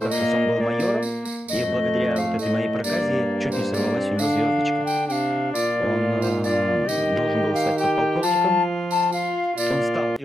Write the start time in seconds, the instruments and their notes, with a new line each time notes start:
Already playing: trombone A2, viola A3
0.09 trombone A#2, viola A#3, recorder D#5, tambourine
0.56 viola A#3, recorder D#5
0.61 recorder D5
0.80 tambourine
1.02 tambourine
1.25 tambourine
1.48 trombone F2, viola A3, recorder D#5, tambourine
2.16 recorder F5, tambourine
2.39 trombone A2, recorder D#5, tambourine
2.84 trombone G2, viola A#3, recorder D5, tambourine
3.52 recorder C5, tambourine
3.74 viola A#3, recorder D5, tambourine
3.97 viola C4
4.19 trombone D3, viola D4, recorder F5, tambourine
4.86 recorder G5, tambourine
5.08 trombone C3, viola D4, recorder F5 G5, tambourine
5.53 trombone A#2, viola F4, recorder D5, tambourine
6.22 recorder C5, tambourine
6.43 viola F4, recorder D5, tambourine
6.88 trombone D#3, viola G4, recorder D#5, tambourine
7.54 recorder F5, tambourine
7.78 viola G4, recorder G5, tambourine
8.23 trombone F3, viola F4, recorder A5, tambourine
8.91 recorder A5, tambourine
9.12 viola F4, recorder F5, tambourine
9.57 trombone A#2, viola F4, recorder D5, tambourine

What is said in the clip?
как раз он был майором, и благодаря вот этой моей проказе чуть не сорвалась у него звездочка. Он э, должен был стать подполковником. Он стал. И